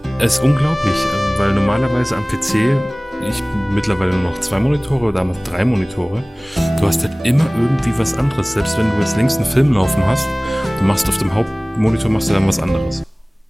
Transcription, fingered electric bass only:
X:1
M:4/4
L:1/8
Q:"Swing 16ths" 1/4=74
K:C
V:1 name="Fingered electric bass" clef=bass
C,,3 C,,2 A,,,2 z | B,,,3 B,,,2 G,,,3 | E,,3 B,,,2 E,,2 B,,, | C,,3 G,,,2 C,,2 C,, |]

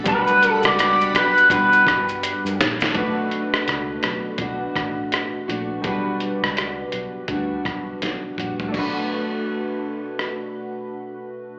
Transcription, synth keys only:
X:1
M:4/4
L:1/8
Q:"Swing 16ths" 1/4=83
K:Bm
V:1 name="Synth keys"
[G,B,DFB]8 | [A,DFB]8 | [G,DFB]8 | [A,DFB]8 |]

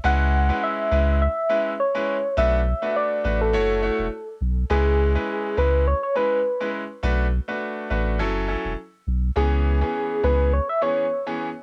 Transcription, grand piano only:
X:1
M:4/4
L:1/16
Q:"Swing 16ths" 1/4=103
K:C#phr
V:1 name="Grand piano"
[G,CEB]3 [G,CEB]3 [G,CEB]2 z2 [G,CEB] z2 [G,CEB] z2 | [A,DFB] z2 [A,DFB]3 [A,DFB]2 [A,EFc]2 [A,EFc] z4 z | [G,CEB]3 [G,CEB]3 [G,CEB]2 z2 [G,CEB] z2 [G,CEB] z2 | [A,DFB] z2 [A,DFB]3 [A,DFB]2 [F,CEA]2 [F,CEA] z4 z |
[E,B,CG]3 [E,B,CG]3 [E,B,CG]2 z2 [E,B,CG] z2 [E,B,CG] z2 |]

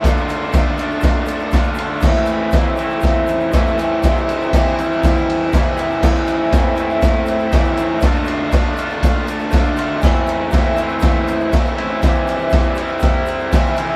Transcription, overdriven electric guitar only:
X:1
M:4/4
L:1/8
Q:1/4=120
K:Am
V:1 name="Overdriven electric guitar"
[D,A,DF]2 [D,A,DF] [A,DF]3 [D,A,DF] [A,DF] | [A,,E,A,CE]2 [E,A,CE] [A,CE]3 [A,,E,A,CE] [A,CE] | [C,E,G,CE]2 [E,G,CE] [G,CE]3 [C,E,G,CE] [G,CE] | [A,,E,A,CE]2 [E,A,CE] [A,CE]3 [A,,E,A,CE] [A,CE] |
[D,A,DF]2 [D,A,DF] [A,DF]3 [D,A,DF] [A,DF] | [A,,E,A,CE]2 [E,A,CE] [A,CE]3 [A,,E,A,CE] [A,CE] | [C,E,G,CE]2 [E,G,CE] [G,CE]3 [C,E,G,CE] [G,CE] |]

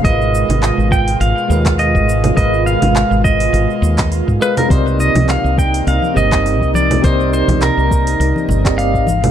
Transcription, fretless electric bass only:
X:1
M:4/4
L:1/16
Q:"Swing 16ths" 1/4=103
K:Cm
V:1 name="Fretless electric bass" clef=bass
A,,,3 A,,, z A,,,3 A,,, z E,,3 A,,,3 | A,,,3 A,,, z A,,,3 A,,, z E,,3 A,, z2 | C,,3 C,, z C,,3 C,, z G,,,3 C,,3 | C,,3 C,, z C,,3 C,, z G,,,3 A,,,3 |]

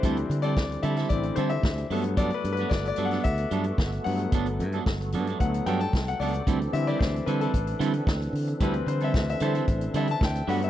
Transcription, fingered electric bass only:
X:1
M:4/4
L:1/8
Q:1/4=112
K:Dmix
V:1 name="Fingered electric bass" clef=bass
D,, D, D,, D, A,,, D, D,, G,,- | G,, G,, G,,, G,, D,, G,, G,,, G,, | G,,, G,, G,,, G,, D,, G,, C,, ^C,, | D,, D, D,, D, A,,, D, D,, D, |
D,, D, D,, D, A,,, D, D,, G,, |]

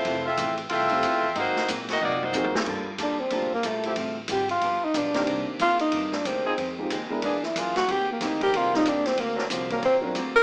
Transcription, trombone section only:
X:1
M:4/4
L:1/8
Q:"Swing" 1/4=184
K:Gm
V:1 name="Trombone section"
z8 | z8 | z6 z [F,C=EG] | z6 z [E,CDB] |
z6 z [F,CE_A] | z4 [=E,^A,D^G] z3 | z3 [G,CEB]3 z2 | z [^F,CD^A] z [F,CDA]3 z2 |]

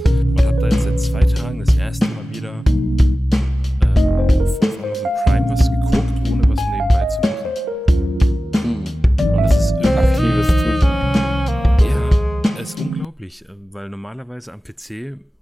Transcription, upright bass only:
X:1
M:4/4
L:1/16
Q:"Swing 16ths" 1/4=92
K:Db
V:1 name="Upright bass" clef=bass
_C,,6- C,, B,,,4- B,,, z4 | C,,6- C,, B,,, F,,,4 z4 | B,,,6- B,,, A,,,4- A,,, z4 | E,,6- E,, D,, A,,,4 C,,2 =B,,,2 |
D,,3 C,,4 D,,4- D,, z4 |]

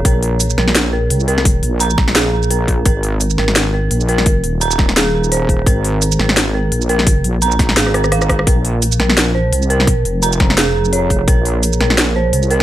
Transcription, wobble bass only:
X:1
M:4/4
L:1/8
Q:"Swing 16ths" 1/4=171
K:Abmix
V:1 name="Wobble bass" clef=bass
B,,,3 B,,,3 C,,2- | C,, B,,,2 B,,,4- B,,, | A,,,3 A,,,3 B,,,2- | B,,, E,,,6 E,,, |
A,,,3 A,,,3 B,,,2- | B,,, B,,,3 A,,,4 | B,,,3 B,,,3 C,,2- | C,, F,,,6 F,,, |
B,,,3 B,,,3 C,,2 |]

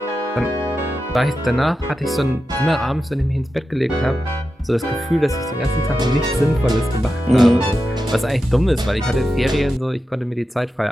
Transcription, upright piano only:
X:1
M:4/4
L:1/8
Q:"Swing" 1/4=172
K:G#m
V:1 name="Upright piano"
z2 [G,CFB]3 z3 | z3 [G,CFB] z4 | z6 [G,CFB] z | z3 [CE=GB] z4 |
z2 [G,CFA]3 z3 | z4 [B,E=Ac]3 z | z4 [G,CFA]3 z |]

